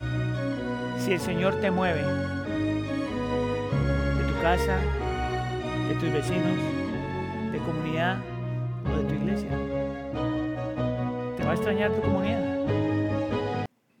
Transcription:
Already playing: B1 D#4 D#5 F#5 D#6
0.14 D#4 F#4
0.34 C#4 D#4 F#4 C#5 C#6
0.55 B1 B3 D#4 F#4 B4 D#5 F#5 B5
0.77 D#4 F#4
0.98 D#4 F#4
1.18 F#1 A3 C#4 F#4 A4 C#5 F#5 A5
1.41 C#4 F#4
1.61 C#4 F#4
1.82 F#1 C#4 F#4 C#5 F#5 C#6
2.03 C#4 F#4
2.24 C#4 F#4
2.45 G#1 G#3 D#4 G#4 D#5 D#6
2.67 G#3 D#4
2.87 G#3 C#4 D#4 C#5 C#6
3.07 G#1 G#3 B3 D#4 G#4 B4 D#5 B5
3.31 G#3 D#4
3.52 G#3 D#4
3.70 C#2 C#3 C#4 F4 C#5 F5 C#6
3.74 G#3 G#4
3.94 G#3 F4
4.15 G#3 F4
4.34 C#2 G#3 F4 A#4 A#5 A#6
4.57 G#3 F4
4.77 G#3 F4 G#4 G#5 G#6
4.81 G#4
4.98 B1 B3 D#4 F#4 D#5 F#5 F#6
5.21 B3 D#4
5.42 B3 D#4
5.61 B1 B3 D#4 F#4 D#5 D#6
5.85 B3 D#4
6.03 B3 D#4 F#4 F#5 F#6
6.24 F#1 C#4 D#4 F#4 C#5 D#6
6.28 D#5
6.48 C#4 F#4
6.67 C#4 F#4 C#5 C#6
6.88 F#1 A3 C#4 F#4 A4 C#5 A5
6.93 A4
7.13 C#4 F#4
7.34 C#4 F#4
7.55 B1 B3 D#4 F#4 B4 D#5 B5
7.78 D#4 F#4
7.99 D#4 F#4
8.20 B1 F4
8.43 D#4
8.64 F4
8.84 C#2 C#3 G#3 G#4 C#5 F5
9.06 C#2 C#3 G#4 B4 C#5 F5
9.28 C#2 C#3 G#4 C#5 F5
9.50 C#2 C#3 C#4 G#4 C#5 F5
9.71 C#2 C#3 G#4 B4 C#5 F5
9.92 C#5 F5
10.13 B1 B2 D#4 B4 D#5 F#5
10.34 B1 B2 B4 C#5 D#5 F#5
10.56 B1 B2 C#4 B4 C#5 D#5 F#5
10.76 B1 B2 B3 B4 D#5 F#5
10.97 B1 B2 B4 C#5 D#5 F#5
11.19 D#5 F#5
11.39 F#1 F#2 A3 A4 C#5 F#5 A5
11.60 F#1 F#2 B4 C#5 F#5
11.81 F#1 F#2 C#5 F#5
12.02 F#1 F#2 C#4 C#5 F#5
12.23 F#1 F#2 B4 C#5 F#5
12.45 C#5 F#5
12.65 G#1 G#2 D#4 G#4 B4 D#5 G#5
12.88 G#1 G#2 G#4 A#4 D#5 G#5
13.09 G#1 G#2 C#4 G#4 B4 C#5 D#5 G#5
13.29 G#1 G#2 B3 G#4 B4 D#5 G#5
13.52 G#1 G#2 G#4 A#4 D#5 G#5

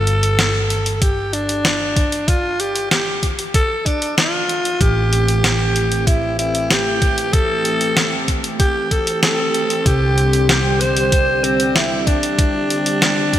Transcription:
Already playing: G1 A4
0.07 closed hi-hat
0.23 closed hi-hat
0.39 snare, closed hi-hat
0.70 closed hi-hat
0.86 closed hi-hat
0.95 A4
1.02 G4, kick, closed hi-hat
1.33 D4, closed hi-hat
1.49 closed hi-hat
1.65 snare, closed hi-hat
1.96 kick, closed hi-hat
2.12 closed hi-hat
2.28 F4, kick, closed hi-hat
2.60 G4, closed hi-hat
2.76 closed hi-hat
2.91 G4, snare, closed hi-hat
3.23 kick, closed hi-hat
3.39 closed hi-hat
3.54 A4, kick, closed hi-hat
3.86 D4, kick, closed hi-hat
4.02 closed hi-hat
4.17 F4, snare, closed hi-hat
4.49 closed hi-hat
4.65 closed hi-hat
4.81 A1 E3 A3 C4 G4, kick, closed hi-hat
5.13 closed hi-hat
5.28 closed hi-hat
5.44 snare, closed hi-hat
5.76 closed hi-hat
5.92 closed hi-hat
6.07 E4, kick, closed hi-hat
6.39 E4, closed hi-hat
6.55 closed hi-hat
6.71 G4, snare, closed hi-hat
7.02 kick, closed hi-hat
7.18 closed hi-hat
7.33 A4, kick, closed hi-hat
7.65 closed hi-hat
7.81 closed hi-hat
7.97 snare, closed hi-hat
8.28 kick, closed hi-hat
8.44 closed hi-hat
8.60 G4, kick, closed hi-hat
8.91 A4, kick, closed hi-hat
9.07 closed hi-hat
9.23 A4, snare, closed hi-hat
9.54 closed hi-hat
9.70 closed hi-hat
9.86 C2 D3 G3 G4, kick, closed hi-hat
10.18 closed hi-hat
10.33 closed hi-hat
10.49 G4, snare, closed hi-hat
10.81 C5, closed hi-hat
10.97 closed hi-hat
11.12 kick, closed hi-hat
11.44 C4, closed hi-hat
11.60 closed hi-hat
11.76 E4, snare, closed hi-hat
12.07 D4, kick, closed hi-hat
12.23 closed hi-hat
12.39 kick, closed hi-hat
12.70 closed hi-hat
12.86 closed hi-hat
13.02 snare, closed hi-hat
13.33 kick, closed hi-hat

